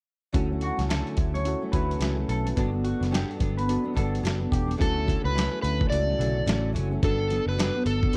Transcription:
0.32 picked electric bass D2, steel-string acoustic guitar D3 F#3 A3 C#4, synth keys C#4 E4 F#4 A4, kick, closed hi-hat
0.50 steel-string acoustic guitar F#3 A3 C#4
0.61 clean electric guitar F#4, closed hi-hat
0.77 picked electric bass C#2, steel-string acoustic guitar F#3 A3 C#4, snare, closed hi-hat
0.89 steel-string acoustic guitar D3 F#3 A3 C#4, clean electric guitar A4, snare, closed hi-hat
1.07 closed hi-hat
1.17 picked electric bass D2, steel-string acoustic guitar D3 F#3 A3 C#4, kick, closed hi-hat
1.33 steel-string acoustic guitar F#3 A3 C#4, clean electric guitar C#5, closed hi-hat
1.45 synth keys C#4 E4 F#4 A4, closed hi-hat
1.61 steel-string acoustic guitar F#3 A3 C#4
1.72 picked electric bass D2, steel-string acoustic guitar D3 F#3 A3 C#4, synth keys C#4 E4 F#4 B4, clean electric guitar B4, kick, closed hi-hat
1.91 closed hi-hat
1.99 picked electric bass C#2, steel-string acoustic guitar D3 F#3 A3 C#4, snare, closed hi-hat
2.16 steel-string acoustic guitar F#3 A3 C#4
2.29 picked electric bass B1, clean electric guitar A4, closed hi-hat
2.44 steel-string acoustic guitar F#3 A3 C#4, closed hi-hat
2.56 picked electric bass G1, steel-string acoustic guitar G2 F#3 B3 D4, synth keys B3 D4 F#4 A4, kick, closed hi-hat
2.72 steel-string acoustic guitar F#3 B3 D4
2.84 clean electric guitar F#4, closed hi-hat
3.00 picked electric bass F#1, steel-string acoustic guitar F#3 B3 D4, snare, closed hi-hat
3.11 steel-string acoustic guitar G2 F#3 B3 D4, clean electric guitar G4, closed hi-hat
3.15 snare
3.31 closed hi-hat
3.38 picked electric bass G1, steel-string acoustic guitar G2 F#3 B3 D4, kick, closed hi-hat
3.56 steel-string acoustic guitar F#3 B3 D4, clean electric guitar B4, closed hi-hat
3.68 synth keys B3 D4 F#4 A4, closed hi-hat
3.84 steel-string acoustic guitar F#3 B3 D4
3.94 picked electric bass G1, steel-string acoustic guitar G2 F#3 B3 D4, synth keys B3 D4, clean electric guitar A4, kick, closed hi-hat
3.98 synth keys F#4 A4
4.15 closed hi-hat
4.23 picked electric bass F#1, steel-string acoustic guitar G2 F#3 B3 D4, closed hi-hat
4.27 snare
4.39 steel-string acoustic guitar F#3 B3 D4
4.52 picked electric bass E1, clean electric guitar G4, kick, closed hi-hat
4.66 steel-string acoustic guitar F#3 B3 D4
4.71 closed hi-hat
4.77 picked electric bass D2, steel-string acoustic guitar D3 F#3 A3 C#4, synth keys C#4 E4 F#4, kick
4.81 electric slide guitar A4, synth keys A4, closed hi-hat
5.06 steel-string acoustic guitar D3 F#3 A3 C#4, kick, closed hi-hat
5.24 picked electric bass C#2, electric slide guitar B4
5.35 steel-string acoustic guitar D3 F#3 A3 C#4, closed hi-hat
5.39 snare
5.50 steel-string acoustic guitar F#3 A3 C#4
5.62 picked electric bass D2, electric slide guitar B4, closed hi-hat
5.78 steel-string acoustic guitar F#3 A3 C#4, kick
5.90 picked electric bass C#2, synth keys C#4 E4 F#4, electric slide guitar D5, closed hi-hat
5.94 synth keys A4
6.07 steel-string acoustic guitar F#3 A3 C#4
6.18 picked electric bass B1, synth keys C#3 E4 F#4 A4, steel-string acoustic guitar D3 F#3 A3 C#4, closed hi-hat
6.46 picked electric bass A1, steel-string acoustic guitar D3 F#3 A3 C#4, snare, closed hi-hat
6.73 picked electric bass F#1, steel-string acoustic guitar D3 F#3 A3 C#4, closed hi-hat
6.91 steel-string acoustic guitar F#3 A3 C#4
7.02 picked electric bass G1, steel-string acoustic guitar G2 F#3 B3 D4, synth keys B3 D4 F#4 A4, electric slide guitar A4, kick, closed hi-hat
7.30 steel-string acoustic guitar G2 F#3 B3 D4, closed hi-hat
7.46 picked electric bass F#1, electric slide guitar B4
7.58 steel-string acoustic guitar G2 F#3 B3 D4, snare, closed hi-hat
7.74 steel-string acoustic guitar F#3 B3 D4
7.86 picked electric bass G1, electric slide guitar A4, closed hi-hat
8.02 steel-string acoustic guitar F#3 B3 D4, kick
8.13 closed hi-hat

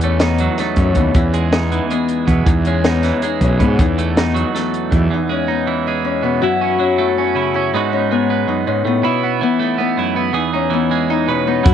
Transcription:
Already playing: fingered electric bass E2, clean electric guitar E2, harp B3 D#4
0.01 clean electric guitar A3, harp C#4, closed hi-hat
0.20 harp B3, clean electric guitar D#4, snare, closed hi-hat
0.38 clean electric guitar F#3, closed hi-hat
0.58 clean electric guitar A3, harp D#4, snare, closed hi-hat
0.76 fingered electric bass F#2, harp C#4, kick, closed hi-hat
0.95 fingered electric bass D#2, clean electric guitar E2, harp B3, kick, closed hi-hat
1.14 fingered electric bass E2, clean electric guitar E2, harp E4, kick, closed hi-hat
1.33 clean electric guitar G#3, closed hi-hat
1.52 harp B3, clean electric guitar D#4, snare, closed hi-hat
1.71 clean electric guitar E3, harp D#4, closed hi-hat
1.91 clean electric guitar G#3, harp B3, closed hi-hat
2.08 closed hi-hat
2.27 fingered electric bass E2, clean electric guitar B2, harp E4, kick, closed hi-hat
2.46 clean electric guitar E2, fingered electric bass E2, harp D#4, kick, closed hi-hat
2.65 clean electric guitar G#3, harp C#4, closed hi-hat
2.84 harp B3, clean electric guitar D#4, snare, closed hi-hat
3.03 clean electric guitar E3, snare, closed hi-hat
3.22 clean electric guitar G#3, harp D#4, closed hi-hat
3.41 fingered electric bass B1, harp C#4, kick, closed hi-hat
3.59 fingered electric bass G#2, clean electric guitar B2, harp B3, kick, closed hi-hat
3.79 fingered electric bass E2, clean electric guitar E2, harp D#4, kick, closed hi-hat
3.98 clean electric guitar A3, closed hi-hat
4.17 harp B3, clean electric guitar D#4, snare, closed hi-hat
4.34 clean electric guitar F#3, harp D#4, closed hi-hat
4.55 clean electric guitar A3, harp B3, snare, closed hi-hat
4.74 closed hi-hat
4.91 clean electric guitar E2, fingered electric bass E2, harp E4, kick, closed hi-hat
5.10 clean electric guitar E2, harp D#4
5.29 clean electric guitar G#3, harp C#4
5.48 harp B3, clean electric guitar D#4
5.67 clean electric guitar E3
5.87 clean electric guitar G#3, harp D#4
6.05 harp C#4
6.23 clean electric guitar B2, harp B3
6.42 clean electric guitar F#2 E4, harp F#4
6.62 clean electric guitar C#4
6.80 clean electric guitar F#3, harp C#4
6.98 clean electric guitar A3, harp E4
7.18 harp C#4, clean electric guitar C#4
7.35 clean electric guitar C#3 E4
7.54 clean electric guitar C#4, harp E4
7.74 clean electric guitar G#2 G#3 B3 D#4 F#4, harp D#4
7.93 harp C#4, clean electric guitar D#4
8.11 clean electric guitar G#3, harp B3
8.30 clean electric guitar B3
8.47 clean electric guitar F#2, harp D#4
8.67 clean electric guitar G#2, harp C#4
8.85 clean electric guitar A2, harp B3
9.03 clean electric guitar B2 E4, harp E4
9.24 clean electric guitar B3
9.41 clean electric guitar E3, harp B3
9.59 clean electric guitar A3, harp D#4
9.78 clean electric guitar B3, harp B3
9.97 clean electric guitar F#2 E4
10.16 clean electric guitar B3, harp E4
10.33 clean electric guitar E2 G#4, harp D#4
10.53 harp C#4, clean electric guitar D#4
10.70 clean electric guitar E3, harp B3
10.91 clean electric guitar G#3
11.10 harp D#4, clean electric guitar D#4
11.28 clean electric guitar B2 B4, harp C#4
11.47 harp B3, clean electric guitar D#4
11.63 clean electric guitar F#2 E4, fingered electric bass F#2, harp F#4, kick, closed hi-hat

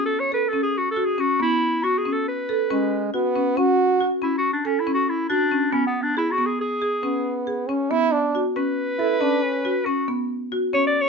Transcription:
Already playing: marimba C#4
0.06 clarinet A4
0.19 clarinet C#5
0.32 marimba A4, clarinet B4
0.49 clarinet A4
0.53 marimba C#4
0.63 clarinet G#4
0.78 clarinet F#4
0.91 clarinet A4
0.96 marimba F#4
1.05 clarinet G#4
1.18 marimba C#4, clarinet F#4
1.40 marimba B3, clarinet E4
1.83 clarinet F#4, marimba F#4
1.98 clarinet G#4
2.05 marimba C#4
2.13 clarinet A4
2.28 clarinet B4
2.49 marimba A4
2.70 french horn G#3, marimba C#4
3.14 french horn B3, marimba F#4
3.36 marimba C#4
3.57 marimba C#4, french horn F#4
4.01 marimba F#4
4.22 marimba C#4, clarinet E4
4.38 clarinet F#4
4.53 clarinet D4
4.65 clarinet C#4, marimba A4
4.80 clarinet E4
4.87 marimba C#4
4.94 clarinet F#4
5.09 clarinet E4
5.29 clarinet D4, marimba F#4
5.51 marimba C#4
5.72 marimba B3, clarinet C#4
5.87 clarinet B3
6.03 clarinet D4
6.17 clarinet E4, marimba G#4
6.31 clarinet F#4
6.38 marimba B3
6.46 clarinet G#4
6.61 clarinet G#4
6.82 marimba G#4
7.03 french horn B3, marimba C#4
7.47 marimba G#4
7.69 french horn C#4, marimba C#4
7.91 marimba B3, french horn E4
8.12 french horn D4
8.35 marimba F#4
8.56 marimba C#4, clarinet B4
8.99 french horn E4, marimba A4
9.21 marimba C#4, french horn D4
9.43 french horn C#4
9.65 marimba F#4
9.85 marimba C#4, clarinet F#4
10.08 marimba B3
10.52 marimba F#4
10.73 marimba C#4, clarinet C#5
10.87 clarinet D5
11.01 clarinet C#5

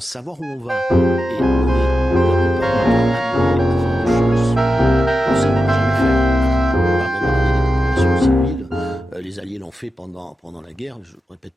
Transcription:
0.42 bandoneon G#5
0.69 bandoneon C5 G5
0.90 double bass F2, upright piano F2 F3 G#3 C4 G4
1.18 bandoneon A#5
1.37 upright piano C2 C3 F3 G#3 C4, double bass C2
1.41 upright piano G3, bandoneon G#5
1.67 bandoneon C5 G#5
2.11 double bass F2, upright piano F2 F3 G#3 C4 G4
2.15 bandoneon C5 G5
2.60 double bass G#1, bandoneon C#5 F5 A#5
2.68 upright piano G1
2.73 upright piano G#1
2.79 upright piano A1
2.84 upright piano A#1 A#2 F3 A#3 C#4 G#4, double bass A#1
3.32 double bass F1, upright piano F1 F2 F3 A#3 C#4
3.36 upright piano G#4
3.59 bandoneon C#5 G5
4.04 upright piano A#1 A#2 F3 A#3 C#4, double bass A#1, bandoneon F5
4.08 upright piano G#4
4.32 bandoneon G#5
4.56 bandoneon A#4 E5 G5
4.78 double bass C2, upright piano C2 C3 E3 A#3 C4 G4
5.07 bandoneon E5 G5 A#5
5.25 upright piano G1 G2 E3 A#3 C4, double bass G1
5.29 upright piano G4
5.42 bandoneon G#5
5.56 bandoneon A#5
5.67 bandoneon E5 G5 C6
5.97 upright piano C2 C3 E3 A#3 C4, double bass C2
6.02 upright piano G4
6.73 upright piano F2 D#3 F3 G#3 C4 F4, double bass F2
7.21 upright piano C2 C3 D#3 G#3 C4 F4, double bass C2
7.96 double bass F2, upright piano F2 D#3 F3 G#3 C4 F4
8.21 double bass C2, upright piano C2 C3 E3 A#3 C4 G4
8.71 double bass F2, upright piano F2 G#3 D#4 F4, bandoneon F6

